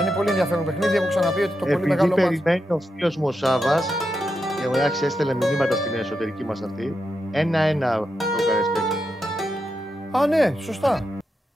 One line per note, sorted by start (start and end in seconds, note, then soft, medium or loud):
0.00 3.32 G2 medium
0.00 0.27 E5 medium
0.28 0.82 D5 medium
0.82 1.21 C#5 medium
1.23 2.42 D5 medium
3.33 9.32 G2 medium
3.46 3.60 D5 medium
3.62 3.77 C#5 medium
3.78 3.89 A4 medium
3.89 4.00 A#4 medium
4.00 4.12 A4 medium
4.14 4.20 G4 medium
4.21 4.27 G4 medium
4.28 4.35 G4 medium
4.36 4.41 G4 medium
4.42 4.49 G4 medium
4.50 4.56 G4 medium
4.57 4.64 G4 medium
4.74 5.41 A#4 medium
5.42 5.68 C#5 medium
5.72 7.09 D5 medium
8.20 8.38 A#4 medium
8.39 8.75 A#4 medium
8.75 8.89 A4 medium
8.91 9.21 A#4 medium
9.22 9.37 A4 medium
9.33 11.21 G2 medium
9.39 10.72 G4 medium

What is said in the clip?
Είναι πολύ ενδιαφέρον παιχνίδι. Έχω ξαναπεί ότι το πολύ μεγάλο. Περιμένει ο φίλος μου ο Σάβας και ο Άκη έστελε μηνύματα στην εσωτερική μας αυτή. Ένα-ένα στο Καραϊσκάκι. Α, ναι, σωστά.